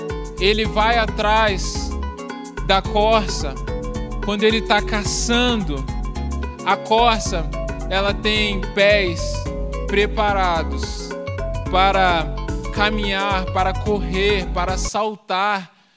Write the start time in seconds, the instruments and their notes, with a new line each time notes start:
0.00 synth pluck E3 A3 D4 F#4, marimba A4
0.09 clean electric guitar A4, kick, cross-stick, high agogo, shaker
0.25 shaker
0.37 sub bass F#1, marimba G#4, high agogo, shaker
0.54 shaker
0.65 sub bass G#1, synth pluck F#3 B3 D4 G#4, clean electric guitar G#4, kick, high agogo, shaker
0.80 shaker
0.92 clean electric guitar C#5, high agogo, shaker
1.08 synth pluck F#3 B3 D4 G#4, clean electric guitar B4, kick, cross-stick, shaker
1.19 low woodblock, shaker
1.36 high agogo, shaker
1.47 sub bass F#1, synth pluck F#3 B3 D4 G#4, clean electric guitar G#4, kick, shaker
1.63 high agogo, shaker
1.74 sub bass C#2, synth pluck F3 B3 C#4 G#4, clean electric guitar G#4, kick, shaker
1.91 high agogo, shaker
2.03 clean electric guitar B4
2.18 synth pluck F3 B3 C#4 G#4, clean electric guitar C#5, shaker
2.29 clean electric guitar G#4, cross-stick, high agogo, shaker
2.45 shaker
2.57 sub bass F1, cross-stick, high agogo, shaker
2.74 shaker
2.85 sub bass F#1, synth pluck E3 A3 C#4 F#4, clean electric guitar A4, marimba A4, kick, high agogo, shaker
3.01 shaker
3.12 clean electric guitar C#5, high agogo, shaker
3.28 synth pluck E3 A3 C#4 F#4, clean electric guitar B4, cross-stick, shaker
3.39 kick, low woodblock, shaker
3.56 high agogo, shaker
3.67 sub bass E1, synth pluck E3 A3 D4 F#4, clean electric guitar A4, marimba B4, kick, cross-stick, shaker
3.83 high agogo, shaker
3.95 sub bass E1, synth pluck E3 A3 D4 F#4, clean electric guitar A4, kick, shaker
4.11 high agogo, shaker
4.23 clean electric guitar B4, cross-stick
4.39 synth pluck E3 A3 D4 F#4, marimba A4, clean electric guitar C#5, shaker
4.50 marimba F#4, clean electric guitar A4, kick, cross-stick, high agogo, shaker
4.66 shaker
4.78 sub bass F#1, marimba F#4, high agogo, shaker
4.94 shaker
5.05 sub bass G#1, synth pluck D3 G#3 B3 F#4, clean electric guitar G#4, kick, high agogo, shaker
5.21 shaker
5.33 clean electric guitar C#5, high agogo, shaker
5.48 synth pluck D3 G#3 B3 F#4, clean electric guitar B4, kick, cross-stick, shaker
5.60 low woodblock, shaker
5.77 high agogo, shaker
5.88 sub bass F#1, synth pluck D3 G#3 B3 F#4, clean electric guitar G#4, kick, shaker
6.03 high agogo, shaker
6.15 sub bass C#2, synth pluck C#3 G#3 B3 F4, clean electric guitar G#4, shaker
6.31 high agogo, shaker
6.43 clean electric guitar B4, cross-stick, shaker
6.59 synth pluck C#3 G#3 B3 F4, clean electric guitar C#5, shaker
6.70 clean electric guitar G#4, marimba C#5, cross-stick, high agogo, shaker
6.86 shaker
6.98 sub bass F1, marimba E5, cross-stick, high agogo, shaker
7.14 shaker
7.25 sub bass F#1, synth pluck E3 A3 C#4 F#4, kick, high agogo, shaker
7.53 clean electric guitar C#5, marimba E5, high agogo, shaker
7.68 synth pluck E3 A3 C#4 F#4, clean electric guitar B4, kick, cross-stick, shaker
7.80 low woodblock, shaker
7.97 clean electric guitar A4, high agogo
8.08 sub bass E1, synth pluck E3 A3 D4 F#4, kick, cross-stick, shaker
8.23 clean electric guitar C#5, high agogo, shaker
8.35 sub bass E1, synth pluck E3 A3 D4 F#4, clean electric guitar B4, marimba B4, kick, shaker
8.52 high agogo
8.63 clean electric guitar A4, cross-stick, shaker
8.79 synth pluck E3 A3 D4 F#4, shaker
8.90 marimba C#5, kick, high agogo, shaker
9.07 clean electric guitar C#5, mid tom
9.18 sub bass F#1, marimba D5, high agogo, shaker
9.34 clean electric guitar B4, mid tom, shaker
9.46 sub bass G#1, synth pluck F#3 B3 D4 G#4, marimba C#5, kick, high agogo, shaker
9.73 marimba B4, clean electric guitar C#5, high agogo, shaker
9.89 synth pluck F#3 B3 D4 G#4, clean electric guitar B4, cross-stick, shaker
10.00 low woodblock, shaker
10.17 clean electric guitar G#4, high agogo
10.28 sub bass F#1, synth pluck F#3 B3 D4 G#4, kick, cross-stick, shaker
10.43 clean electric guitar C#5, high agogo, shaker
10.55 sub bass C#2, synth pluck F3 B3 C#4 G#4, clean electric guitar B4, shaker
10.72 high agogo
10.83 clean electric guitar G#4, kick, cross-stick, shaker
10.99 synth pluck F3 B3 C#4 G#4, shaker
11.10 marimba C#5, cross-stick, high agogo, shaker
11.27 clean electric guitar C#5, mid tom
11.38 sub bass F1, marimba E5, cross-stick, high agogo, shaker
11.54 clean electric guitar B4, mid tom, shaker
11.66 sub bass F#1, synth pluck F#3 C#4 E4 A4, kick, high agogo, shaker
11.93 clean electric guitar C#5, marimba E5, high agogo, shaker
12.09 synth pluck F#3 C#4 E4 A4, clean electric guitar B4, kick, cross-stick, shaker
12.20 low woodblock, shaker
12.37 clean electric guitar A4, high agogo
12.48 sub bass E1, synth pluck F#3 D4 E4 A4, kick, cross-stick, open hi-hat, shaker
12.64 clean electric guitar C#5, high agogo, shaker
12.75 sub bass E1, synth pluck F#3 D4 E4 A4, marimba B4, clean electric guitar B4, kick, shaker
12.93 high agogo
13.03 clean electric guitar A4, cross-stick, shaker
13.19 synth pluck F#3 D4 E4 A4, marimba C#5, shaker
13.30 kick, high agogo, shaker
13.47 clean electric guitar C#5, mid tom
13.58 sub bass F#1, marimba F#5, high agogo, shaker
13.75 clean electric guitar B4, mid tom, shaker
13.86 sub bass G#1, synth pluck F#3 B3 D4 G#4, kick, high agogo, shaker
14.13 clean electric guitar C#5, high agogo, shaker
14.29 synth pluck F#3 B3 D4 G#4, clean electric guitar B4, kick, cross-stick, shaker
14.40 low woodblock, shaker
14.57 clean electric guitar G#4, high agogo
14.68 sub bass F#1, synth pluck F#3 B3 D4 G#4, kick, cross-stick, open hi-hat, shaker
14.84 clean electric guitar C#5, high agogo, shaker